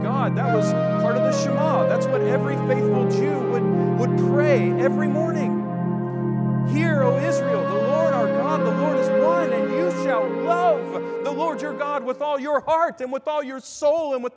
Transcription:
Already playing: C3 F3 G#3 D#4 G4 A#4
0.43 F5
0.54 D#5
1.32 C#5
1.71 C5
2.14 G#4
2.93 G4
3.73 F4
6.99 F3 C#5
7.59 C#4
7.78 G#4
8.60 C5
10.26 A#4
11.46 C5

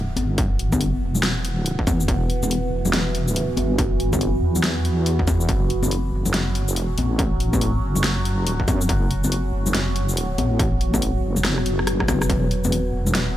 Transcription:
Already playing: E1 E3 B3 F#4
0.16 G1, closed hi-hat, high conga
0.38 kick, closed hi-hat
0.59 closed hi-hat
0.73 kick, high conga, shaker
0.81 closed hi-hat
1.02 E1
1.15 low conga, shaker
1.23 snare, closed hi-hat, high conga
1.45 closed hi-hat
1.66 closed hi-hat
1.79 kick
1.87 E2, kick, closed hi-hat, high conga, shaker
2.00 shaker
2.08 E1, kick, closed hi-hat
2.30 closed hi-hat
2.43 high conga, shaker
2.51 closed hi-hat
2.72 E1
2.85 low conga, shaker
2.93 snare, closed hi-hat, high conga
3.15 closed hi-hat
3.28 shaker
3.36 closed hi-hat
3.57 G1, closed hi-hat, high conga
3.78 kick, closed hi-hat
4.00 closed hi-hat
4.13 kick, high conga, shaker
4.21 closed hi-hat
4.42 E2
4.55 low conga, shaker
4.64 snare, closed hi-hat, high conga
4.85 closed hi-hat
5.06 closed hi-hat
5.19 kick
5.27 kick, closed hi-hat, high conga, shaker
5.41 shaker
5.49 F#1 F#3 C#4, kick, closed hi-hat
5.70 closed hi-hat
5.83 high conga, shaker
5.91 closed hi-hat
6.13 F#1
6.26 low conga, shaker
6.34 snare, closed hi-hat, high conga
6.55 closed hi-hat
6.68 F1, shaker
6.76 closed hi-hat
6.97 A1, closed hi-hat, high conga
7.19 kick, closed hi-hat
7.40 closed hi-hat
7.53 kick, high conga, shaker
7.61 closed hi-hat
7.83 F#1
7.95 low conga, shaker
8.04 snare, closed hi-hat, high conga
8.25 closed hi-hat
8.47 closed hi-hat
8.60 kick
8.68 F#2, kick, closed hi-hat, high conga, shaker
8.81 shaker
8.89 F#1 B3, kick, closed hi-hat
9.11 closed hi-hat
9.24 high conga, shaker
9.32 closed hi-hat
9.53 F#1
9.66 low conga, shaker
9.74 snare, closed hi-hat, high conga
9.96 closed hi-hat
10.09 shaker
10.17 closed hi-hat
10.38 A1, closed hi-hat, high conga
10.59 kick, closed hi-hat
10.81 closed hi-hat
10.94 kick, high conga, shaker
11.02 closed hi-hat
11.23 F#1
11.36 low conga, shaker
11.44 cross-stick, snare, closed hi-hat, high conga
11.58 cross-stick
11.66 F#1, closed hi-hat
11.79 cross-stick
11.87 cross-stick, closed hi-hat
12.00 kick, cross-stick
12.08 kick, cross-stick, closed hi-hat, high conga, shaker
12.22 cross-stick, shaker
12.30 E1 E3 F#4, kick, closed hi-hat
12.51 closed hi-hat
12.64 high conga, shaker
12.72 closed hi-hat
12.93 E1
13.07 low conga, shaker
13.14 snare, closed hi-hat, high conga

